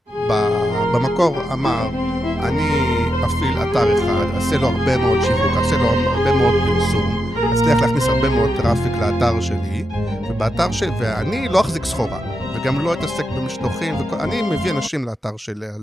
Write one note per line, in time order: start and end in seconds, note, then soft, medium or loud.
0.09 1.30 F1 medium
0.09 1.30 F2 medium
0.09 0.69 G#4 medium
0.09 0.69 G#5 medium
0.09 1.30 C6 medium
0.72 1.04 A#4 medium
0.72 0.80 A#5 medium
1.03 1.09 G#4 medium
1.03 1.10 G#5 medium
1.19 1.26 F4 medium
1.19 1.25 F5 medium
1.33 3.70 E1 medium
1.33 3.69 E2 medium
1.33 1.42 G4 medium
1.33 1.42 G5 medium
1.33 1.93 C6 medium
1.63 1.70 E4 medium
1.63 1.78 E5 medium
1.78 1.93 C4 medium
1.78 1.92 C5 medium
1.93 2.24 C4 medium
1.93 2.01 C5 medium
1.93 2.53 C6 medium
2.23 2.30 E4 medium
2.23 2.38 E5 medium
2.38 2.54 G4 medium
2.38 2.54 G5 medium
2.53 3.12 A#4 medium
2.53 3.12 A#5 medium
2.53 3.12 C6 medium
3.12 3.20 C5 medium
3.12 3.43 C6 medium
3.12 3.72 C6 medium
3.41 3.58 A#4 medium
3.41 3.57 A#5 medium
3.57 3.73 G4 medium
3.57 3.73 G5 medium
3.71 4.91 F1 medium
3.71 4.90 F2 medium
3.71 4.02 G#4 loud
3.71 4.03 G#5 medium
3.71 4.33 C6 medium
4.01 4.17 F4 medium
4.01 4.17 F5 medium
4.17 4.31 C4 medium
4.17 4.30 C5 medium
4.31 4.62 C4 medium
4.31 4.62 C5 medium
4.31 4.92 C6 medium
4.61 4.77 F4 medium
4.61 4.68 F5 medium
4.76 4.93 G#4 medium
4.76 4.92 G#5 medium
4.92 6.14 E1 medium
4.92 6.14 E2 medium
4.92 5.22 G4 loud
4.92 5.22 G5 medium
4.92 5.52 A#5 medium
5.22 5.38 C5 loud
5.22 5.38 C6 medium
5.36 5.53 C#5 loud
5.36 5.52 C#6 medium
5.51 6.13 C5 loud
5.51 6.13 A#5 medium
5.51 6.13 C6 medium
6.13 7.37 F1 medium
6.13 7.36 F2 medium
6.13 7.05 G#4 loud
6.13 7.03 G#5 medium
6.13 7.37 C6 medium
7.36 7.95 A#1 medium
7.36 7.95 A#2 medium
7.36 7.43 A#4 loud
7.36 7.95 A#5 medium
7.36 7.96 A#5 medium
7.44 7.51 G#4 medium
7.51 7.99 A#4 loud
7.98 8.64 C2 medium
7.98 8.63 C3 medium
7.98 8.31 C5 medium
7.98 8.62 A#5 medium
7.98 8.30 C6 medium
8.29 8.47 G#4 medium
8.29 8.46 G#5 medium
8.47 8.64 G4 medium
8.47 8.63 G5 medium
8.63 9.70 F1 medium
8.63 9.56 F2 medium
8.63 9.70 F2 medium
8.63 9.61 F4 medium
8.63 9.58 F5 medium
8.63 9.71 G#5 medium
9.92 10.07 G#1 medium
9.92 10.07 G#2 soft
9.92 10.07 G#3 medium
9.92 10.07 C5 soft
9.92 9.98 G#5 medium
10.07 10.24 G2 soft
10.07 10.24 G3 soft
10.07 10.24 A#4 soft
10.07 10.15 G5 soft
10.23 10.40 A#1 soft
10.23 10.39 A#2 soft
10.23 10.30 A#3 soft
10.23 10.40 C#5 soft
10.23 10.30 A#5 medium
10.38 10.55 G#2 soft
10.38 10.54 G#3 soft
10.38 10.46 C5 soft
10.38 10.46 G#5 soft
10.54 10.71 A#1 soft
10.54 10.70 A#2 soft
10.54 10.61 A#3 soft
10.54 11.13 G#4 soft
10.54 10.62 C#5 soft
10.54 10.70 A#5 medium
10.70 10.86 G2 soft
10.70 10.86 G3 soft
10.70 10.86 A#4 soft
10.70 10.86 G5 soft
10.86 11.02 G#1 soft
10.86 11.02 G#2 soft
10.86 11.02 G#3 soft
10.86 11.02 C5 soft
10.86 11.02 G#5 soft
11.01 11.17 F2 soft
11.01 11.18 F3 soft
11.01 11.18 G#4 soft
11.01 11.18 F5 soft
11.16 11.24 G1 medium
11.16 11.23 G2 medium
11.16 11.33 G3 medium
11.16 11.80 C5 soft
11.16 11.33 C5 soft
11.16 11.33 G5 medium
11.32 11.47 F2 soft
11.32 11.48 F3 soft
11.32 11.39 G#4 soft
11.32 11.49 F5 soft
11.48 11.64 E1 soft
11.48 11.64 E2 soft
11.48 11.65 E3 soft
11.48 11.64 G4 soft
11.48 11.64 E5 soft
11.63 11.77 C2 soft
11.63 11.79 C3 soft
11.63 11.78 E4 soft
11.63 11.77 C5 soft
11.78 11.94 C2 soft
11.78 11.95 C3 soft
11.78 11.94 E4 soft
11.78 11.94 C5 medium
11.78 12.40 E5 soft
11.93 12.10 C#2 soft
11.93 12.10 C#3 soft
11.93 12.09 F4 soft
11.93 12.10 C#5 soft
12.08 12.16 E1 soft
12.08 12.15 E2 soft
12.08 12.26 E3 soft
12.08 12.16 G4 soft
12.08 12.24 E5 medium
12.25 12.31 G2 soft
12.25 12.39 G3 soft
12.25 12.40 A#4 soft
12.25 12.40 G5 medium
12.39 12.48 E1 soft
12.39 12.48 E2 soft
12.39 13.57 G3 soft
12.39 14.81 C4 soft
12.39 12.48 C5 soft
12.39 12.98 E5 medium
12.39 12.98 A#5 medium
12.70 12.78 E1 soft
12.70 12.79 E2 soft
12.70 13.00 C#5 soft
12.99 13.08 E1 soft
12.99 13.08 E2 soft
12.99 13.61 C5 soft
12.99 13.05 E5 medium
12.99 13.15 C6 medium
13.15 13.21 C5 soft
13.15 13.30 G#5 medium
13.30 13.39 E1 soft
13.30 13.38 E2 soft
13.30 13.37 C#5 medium
13.30 13.45 A#5 medium
13.45 13.60 A#4 soft
13.45 13.52 G5 medium
13.60 13.69 F1 medium
13.60 13.68 F2 medium
13.60 14.88 G#3 medium
13.60 14.24 A#4 medium
13.60 13.92 C5 medium
13.60 13.91 G#5 medium
13.91 14.01 F1 medium
13.91 14.00 F2 soft
13.91 13.98 G#4 medium
13.91 14.08 F5 medium
14.08 14.24 D#4 medium
14.08 14.15 C5 medium
14.24 14.32 F1 medium
14.24 14.32 F2 soft
14.24 14.54 G#4 soft
14.24 14.83 F5 medium
14.24 14.84 C6 medium
14.54 14.63 F1 soft
14.54 14.62 F2 soft
14.54 14.84 C5 medium
14.84 14.88 C#3 medium
14.84 14.88 A#3 medium
14.84 14.88 A#4 medium
14.84 14.88 F5 medium